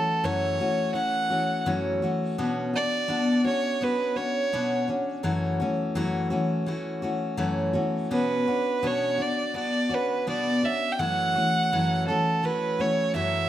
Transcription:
Already playing: E3 A3 C#4 F#4 A4
0.24 F#2 E3 F#3 A3 C#4 F#4 C#5
0.60 E3 A3 C#4 F#4
0.94 E3 A3 C#4 F#4 F#5
1.30 E3 A3 C#4 F#4
1.66 F#2 E3 F#3 A3 C#4 F#4
2.02 E3 A3 C#4 F#4
2.38 B2 B3 C#4 D4 F#4
2.73 D4 F#4 D5
3.08 B2 B3 D4 F#4
3.44 C#4 D4 F#4 C#5
3.81 B3 C#4 D4 F#4 B4
4.16 C#4 D4 F#4 C#5
4.53 B2 B3 C#4 D4 F#4
4.88 C#4 D4 F#4
5.23 F#2 E3 F#3 A3 C#4 F#4
5.60 E3 A3 C#4 F#4
5.95 F#2 E3 F#3 A3 C#4 F#4
6.30 E3 A3 C#4 F#4
6.66 E3 A3 C#4 F#4
7.02 E3 A3 C#4 F#4
7.37 F#2 E3 F#3 A3 C#4 F#4
7.73 E3 A3 C#4 F#4
8.11 B2 B3 C#4 D4 F#4 B4
8.47 C#4 D4 F#4
8.82 B2 B3 C#4 D4 F#4 C#5
9.18 D4 F#4
9.22 D5
9.54 B3 D4 F#4 D5
9.89 C#4 D4 F#4
9.94 B4
10.27 B2 B3 D4 F#4 D5
10.63 C#4 D4 F#4 E5
10.92 G5
10.99 F#2 E3 F#3 A3 C#4 F#4 F#5
11.36 E3 A3 C#4 F#4
11.72 F#2 E3 F#3 A3 C#4 F#4
12.08 E3 A3 C#4 F#4 A4
12.43 E3 A3 C#4 F#4 B4
12.79 E3 A3 C#4 F#4 C#5
13.14 F#2 E3 F#3 A3 C#4 F#4 E5

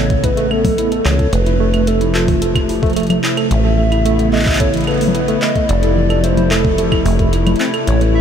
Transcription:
Already playing: A1 C#3 A3 B3 C#5
0.10 A3, kick, closed hi-hat
0.24 E4 B4, kick, closed hi-hat
0.37 A3, closed hi-hat
0.51 A3 A4, claves
0.65 A3, kick, open hi-hat, low conga
0.78 E4, closed hi-hat
0.92 A4, closed hi-hat
1.05 C#2 E3 C#5, clap
1.19 A4, kick, closed hi-hat
1.33 F1 C3 F3 A3 B4, closed hi-hat
1.46 E4, closed hi-hat
1.60 A3
1.74 A3, closed hi-hat, claves
1.87 A3 A4, closed hi-hat
2.01 E4, closed hi-hat
2.15 F4 A4, clap
2.28 E3, kick, open hi-hat
2.42 A4, closed hi-hat
2.55 A3, kick, closed hi-hat, claves
2.69 E4, open hi-hat
2.83 A3, kick, closed hi-hat
2.86 closed hi-hat
2.90 closed hi-hat
2.93 A3, closed hi-hat
2.96 closed hi-hat
3.03 closed hi-hat
3.07 A3, closed hi-hat
3.10 closed hi-hat, low conga, claves
3.24 E4, clap
3.37 A4, closed hi-hat, claves
3.51 A1 C#3 E3 A3 B3 E4 E5, closed hi-hat
3.65 A4
3.78 A3
3.92 E4, closed hi-hat, claves
4.06 A3, closed hi-hat
4.19 A3, closed hi-hat
4.33 A3 D#5, clap
4.36 clap
4.40 clap
4.43 E4, kick, clap
4.46 clap, closed hi-hat
4.50 clap
4.53 clap
4.57 A4 C#5, kick, clap, closed hi-hat
4.74 E3, closed hi-hat
4.77 closed hi-hat
4.81 closed hi-hat
4.84 A4 B4, closed hi-hat
4.87 closed hi-hat, claves
4.91 closed hi-hat
4.94 closed hi-hat
4.98 A3, closed hi-hat, open hi-hat
5.08 low conga
5.15 E4, closed hi-hat
5.28 A3, closed hi-hat
5.42 A3 D#5, clap
5.56 A3, kick, closed hi-hat
5.69 F1 C3 F3 E4 D5, closed hi-hat
5.83 A4, closed hi-hat
5.96 E3
6.10 A4, closed hi-hat, claves
6.24 A3 C5, closed hi-hat
6.37 E4, closed hi-hat, low conga
6.51 A3 A4, clap
6.65 A3, kick
6.78 A3, closed hi-hat
6.92 E4, kick, claves
7.06 F1 A3, open hi-hat
7.19 A3, kick, closed hi-hat
7.33 E4, closed hi-hat
7.46 A3, closed hi-hat, low conga, claves
7.56 closed hi-hat
7.60 C4, clap
7.65 closed hi-hat
7.74 A4, closed hi-hat, claves
7.87 A1 C#3 A3 B3 C#5 A5, closed hi-hat
8.01 A3, closed hi-hat
8.15 E4 E5

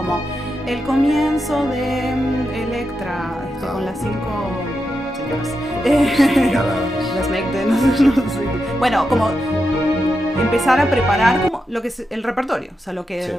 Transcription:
Already playing: G#1 G#2 B3 D#4 G#4 B4 D#5 G#5 B5
0.65 F5
1.08 A#5 A#6
1.49 F5
2.32 D#5
3.18 B3 B4
4.01 A#1 A#2 C#4 F4 A#4 C#5 F5 A#5 C#6 D#6
4.23 A#1 A#4
4.44 A#1 A#2 F4
4.65 A#1 A#4
4.86 A#1 A#3 A#4 F6
5.28 A#1 A#2 D#4 A#4 D#5
5.48 A#1 A#4
5.70 A#1 A#2 F4 F5 F6
5.90 A#1 A#4
6.11 A#1 A#3 A#4
6.33 A#1 F4
6.54 A#1 A#2 D#4 A#4 D#5
6.75 A#1 A#4
6.97 A#1 A#2 F4
7.18 A#1 A#4
7.38 A#1 A#3 C#4 A#4 C#5
7.81 A#1 A#2 A#4
7.91 E6
8.02 A#1 A#4
8.24 A#1 A#2 C#4 F4 C#5
8.44 A#1 A#4
8.66 A#1 A#3 A#4
8.87 A#1 F4
9.08 F#1 F#2 D#4 G#4 A#4 C#5 D#5 G#5 A#5
9.30 F#1 A#4
9.51 F#1 F#2 G#4
9.72 F#1 A#4
9.93 F#1 F#3 A#4
10.36 F#1 F#2 F4 A#4 F5 G#5 F6
10.57 F#1 A#4
10.77 F#1 F#2 F#4 G#4 F#5
10.99 F#1 A#4
11.20 F#1 F#3 A#4
11.41 F#1 G#4

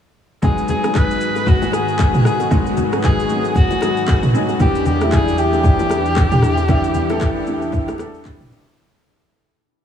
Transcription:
0.42 G#2 D#3 F#3 G#3 B3 D#4 F#4 G#4, kick, low conga, shaker
0.58 shaker
0.68 G#4, low conga, shaker
0.83 F#3 G#3 B3 D#4 G#4, cross-stick, shaker
0.95 B4, kick, clap, high bongo, shaker
1.11 shaker
1.21 shaker
1.36 high bongo, shaker
1.46 F#4, kick, low conga, shaker
1.62 low bongo, shaker
1.72 G#4, cross-stick, low bongo, shaker
1.88 shaker
1.99 kick, clap, high bongo, shaker
2.14 mid tom, shaker
2.25 G#4, cross-stick, shaker
2.40 high bongo, shaker
2.50 F#3 G#3 B3 D#4 F#4, kick, low conga, shaker
2.67 shaker
2.77 low conga, shaker
2.92 F#3 G#3 B3 D#4 G#4, cross-stick, shaker
3.04 G#4, kick, clap, high bongo, shaker
3.19 shaker
3.29 F#3 G#3 A#3 D#4 G#4, shaker
3.36 B3
3.44 high bongo, shaker
3.55 F#4, kick, low conga, shaker
3.71 low bongo, shaker
3.81 F#3 G#3 B3 D#4 G#4, cross-stick, low bongo, shaker
3.97 shaker
4.08 kick, clap, high bongo, shaker
4.23 mid tom, shaker
4.33 F#3 G#3 B3 D#4 G#4, shaker
4.49 high bongo, shaker
4.59 E2 E3 G3 B3 D4 G4, kick, low conga, shaker
4.75 shaker
4.86 G4, low conga, shaker
5.00 E3 F#3 B3 D4 E4, cross-stick, shaker
5.07 G3
5.12 G#4, kick, clap, high bongo, shaker
5.28 shaker
5.38 G4, shaker
5.53 high bongo, shaker
5.64 kick, low conga, shaker
5.79 low bongo, shaker
5.89 cross-stick, low bongo, shaker
6.06 shaker
6.16 kick, clap, high bongo, shaker
6.32 mid tom, shaker
6.42 cross-stick, shaker
6.57 high bongo, shaker
6.68 E3 G3 B3 D4 E4, kick, low conga, shaker
6.84 shaker
6.94 low conga, shaker
7.09 E3 G3 B3 D4 A4, cross-stick, low bongo, shaker
7.21 kick, clap, high bongo, shaker
7.46 E3 G3 B3 D4 G4, shaker
7.62 high bongo, shaker
7.72 kick, low conga, shaker
7.88 cross-stick, low bongo, shaker
7.98 E3 G3 B3 D4 A4, cross-stick, low bongo, shaker
8.14 shaker
8.25 kick, clap, high bongo, shaker
8.40 mid tom, shaker
8.51 E3 G3 B3 D4 G4, shaker
8.66 high bongo, shaker

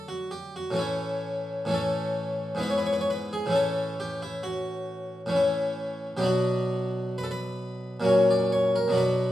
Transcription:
Already playing: D3 F#3 A3 D4
0.08 F#4
0.31 G4
0.56 F#4
0.70 A2 E3 A3
0.76 C#4 E4
1.65 A2 E3 A3
1.71 C#4 A4
2.55 G#2 E3 B3
2.61 E4 B4
2.70 C#5
2.78 B4
2.86 C#5
2.93 B4
3.01 C#5
3.10 B4
3.33 G#4
3.46 A2 E3
3.50 C#4 E4
3.55 A4
4.00 G4
4.22 E4
4.43 F#4
5.26 A2 E3 C#4
5.36 E4
6.17 B2 F#3 B3 G4
6.23 D4 F#4
7.18 B4
7.24 A4
7.31 B4
8.00 A#2 F#3 C#4
8.05 F#4 C#5
8.30 D5
8.52 C#5
8.76 A#4
8.88 B2 F#3
8.92 D4 F#4
8.97 B4

